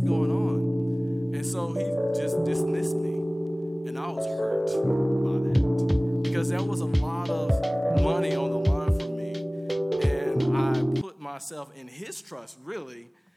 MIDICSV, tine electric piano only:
0, 0, Header, 1, 2, 480
1, 0, Start_track
1, 0, Key_signature, 2, "minor"
1, 0, Tempo, 689655
1, 28, Time_signature, 4, 2, 24, 8
1, 7667, End_track
2, 0, Start_track
2, 0, Title_t, "Tine electric piano"
2, 0, Program_c, 0, 4
2, 0, Note_on_c, 0, 47, 64
2, 2, Note_on_c, 0, 54, 59
2, 19, Note_on_c, 0, 61, 58
2, 39, Note_on_c, 0, 62, 60
2, 60, Note_on_c, 0, 64, 60
2, 80, Note_on_c, 0, 69, 67
2, 178, Control_c, 0, 64, 127
2, 1224, Note_on_c, 0, 74, 56
2, 1227, Note_on_c, 0, 71, 48
2, 1230, Note_off_c, 0, 69, 0
2, 1369, Note_off_c, 0, 74, 0
2, 1371, Note_off_c, 0, 71, 0
2, 1375, Note_on_c, 0, 73, 69
2, 1380, Note_on_c, 0, 69, 55
2, 1605, Note_off_c, 0, 73, 0
2, 1608, Note_off_c, 0, 69, 0
2, 1615, Note_on_c, 0, 69, 57
2, 1619, Note_on_c, 0, 66, 48
2, 1652, Note_on_c, 0, 52, 68
2, 1656, Note_off_c, 0, 47, 0
2, 1667, Note_off_c, 0, 54, 0
2, 1675, Note_off_c, 0, 61, 0
2, 1677, Note_off_c, 0, 62, 0
2, 1685, Note_on_c, 0, 62, 59
2, 1696, Note_off_c, 0, 64, 0
2, 1709, Note_off_c, 0, 66, 0
2, 1716, Control_c, 0, 64, 0
2, 1717, Note_on_c, 0, 66, 57
2, 1751, Note_on_c, 0, 67, 73
2, 1830, Control_c, 0, 64, 127
2, 1845, Note_off_c, 0, 69, 0
2, 2888, Note_off_c, 0, 66, 0
2, 2905, Note_on_c, 0, 76, 59
2, 2906, Note_off_c, 0, 67, 0
2, 2908, Note_on_c, 0, 73, 50
2, 3043, Note_off_c, 0, 73, 0
2, 3049, Note_off_c, 0, 76, 0
2, 3052, Note_on_c, 0, 73, 65
2, 3056, Note_on_c, 0, 69, 58
2, 3138, Note_on_c, 0, 71, 68
2, 3140, Note_off_c, 0, 73, 0
2, 3142, Note_off_c, 0, 69, 0
2, 3143, Note_on_c, 0, 67, 55
2, 3286, Note_off_c, 0, 71, 0
2, 3288, Note_off_c, 0, 67, 0
2, 3297, Note_on_c, 0, 67, 62
2, 3303, Note_on_c, 0, 64, 48
2, 3332, Note_off_c, 0, 52, 0
2, 3349, Note_off_c, 0, 62, 0
2, 3362, Note_on_c, 0, 48, 67
2, 3369, Note_on_c, 0, 55, 62
2, 3380, Note_on_c, 0, 62, 57
2, 3388, Note_on_c, 0, 63, 60
2, 3396, Control_c, 0, 64, 0
2, 3399, Note_on_c, 0, 65, 62
2, 3411, Note_on_c, 0, 70, 77
2, 3526, Note_off_c, 0, 67, 0
2, 3529, Note_off_c, 0, 64, 0
2, 3532, Control_c, 0, 64, 127
2, 3824, Note_on_c, 0, 47, 72
2, 3841, Note_on_c, 0, 54, 60
2, 3855, Note_off_c, 0, 48, 0
2, 3858, Note_off_c, 0, 55, 0
2, 3862, Note_on_c, 0, 61, 63
2, 3864, Note_off_c, 0, 62, 0
2, 3868, Note_off_c, 0, 63, 0
2, 3874, Note_off_c, 0, 65, 0
2, 3877, Control_c, 0, 64, 0
2, 3879, Note_off_c, 0, 70, 0
2, 3883, Note_on_c, 0, 62, 63
2, 3902, Note_on_c, 0, 64, 62
2, 3919, Note_on_c, 0, 69, 72
2, 3979, Control_c, 0, 64, 127
2, 5071, Note_on_c, 0, 74, 54
2, 5076, Note_on_c, 0, 71, 48
2, 5213, Note_off_c, 0, 74, 0
2, 5215, Note_off_c, 0, 71, 0
2, 5219, Note_on_c, 0, 76, 64
2, 5225, Note_on_c, 0, 73, 58
2, 5303, Note_off_c, 0, 76, 0
2, 5306, Note_off_c, 0, 73, 0
2, 5310, Note_on_c, 0, 78, 65
2, 5311, Note_on_c, 0, 74, 54
2, 5452, Note_off_c, 0, 78, 0
2, 5453, Note_off_c, 0, 74, 0
2, 5463, Note_on_c, 0, 74, 55
2, 5468, Note_on_c, 0, 71, 47
2, 5498, Note_off_c, 0, 47, 0
2, 5499, Note_on_c, 0, 52, 68
2, 5507, Note_off_c, 0, 54, 0
2, 5517, Note_off_c, 0, 61, 0
2, 5523, Note_off_c, 0, 62, 0
2, 5532, Note_on_c, 0, 62, 62
2, 5537, Note_off_c, 0, 64, 0
2, 5546, Note_off_c, 0, 69, 0
2, 5557, Control_c, 0, 64, 0
2, 5563, Note_on_c, 0, 66, 59
2, 5596, Note_on_c, 0, 67, 76
2, 5667, Control_c, 0, 64, 127
2, 5689, Note_off_c, 0, 74, 0
2, 5692, Note_off_c, 0, 71, 0
2, 6731, Note_off_c, 0, 66, 0
2, 6744, Note_off_c, 0, 67, 0
2, 6748, Note_on_c, 0, 71, 58
2, 6753, Note_on_c, 0, 67, 54
2, 6891, Note_off_c, 0, 71, 0
2, 6894, Note_off_c, 0, 67, 0
2, 6901, Note_on_c, 0, 69, 65
2, 6906, Note_on_c, 0, 66, 55
2, 7128, Note_off_c, 0, 69, 0
2, 7131, Note_off_c, 0, 66, 0
2, 7141, Note_on_c, 0, 67, 62
2, 7144, Note_on_c, 0, 64, 49
2, 7176, Note_off_c, 0, 52, 0
2, 7192, Note_off_c, 0, 62, 0
2, 7204, Note_on_c, 0, 48, 69
2, 7216, Note_on_c, 0, 58, 58
2, 7230, Note_on_c, 0, 62, 61
2, 7235, Control_c, 0, 64, 0
2, 7241, Note_on_c, 0, 63, 63
2, 7253, Note_on_c, 0, 65, 76
2, 7347, Control_c, 0, 64, 127
2, 7368, Note_off_c, 0, 67, 0
2, 7370, Note_off_c, 0, 64, 0
2, 7667, Note_off_c, 0, 48, 0
2, 7667, Note_off_c, 0, 58, 0
2, 7667, Note_off_c, 0, 62, 0
2, 7667, Note_off_c, 0, 63, 0
2, 7667, Note_off_c, 0, 65, 0
2, 7667, End_track
0, 0, End_of_file